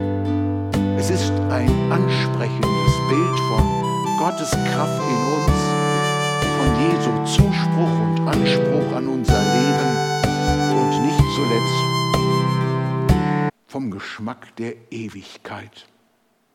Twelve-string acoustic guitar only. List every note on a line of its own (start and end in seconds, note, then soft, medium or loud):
5.48 7.38 F#3 medium
6.43 6.89 A3 medium
6.43 7.48 E4 medium
6.43 7.48 A4 medium
6.91 7.47 A3 medium
7.38 9.27 G3 medium
8.33 9.38 B3 medium
8.33 9.38 E4 medium
8.33 9.38 G4 medium
9.28 11.18 G3 medium
10.23 10.70 B3 medium
10.23 11.29 D4 medium
10.23 11.29 G4 medium
10.71 11.28 B3 medium
11.18 13.08 E3 medium
12.14 13.19 C4 medium
12.14 13.19 E4 medium
12.14 13.19 G4 medium
13.09 13.50 F#3 medium